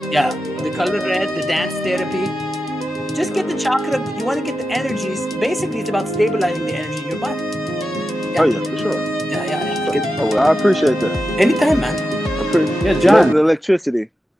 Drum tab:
HH |xxxxxxxxxxxxxxxx|xxxxxxxxxxxxxxxx|xxxxxxxxxxxxxxxx|xxxxxxxxxxxxxxxx|
BD |----------------|----------------|----------------|----------------|

HH |xxxxxxxxxxxxxxxx|xxxxxxxxxxxxxxxx|
BD |----------------|o---o---o---o---|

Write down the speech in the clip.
Yeah, the okay. color red, the dance therapy. Just get uh-huh. the chakra. You want to get the energies. Basically, it's about stabilizing the energy in your body. Yeah. Oh yeah, for sure. Yeah, yeah, yeah. Sure. Oh, well, I appreciate that. Anytime, man. I appreciate. Yeah, John. The electricity.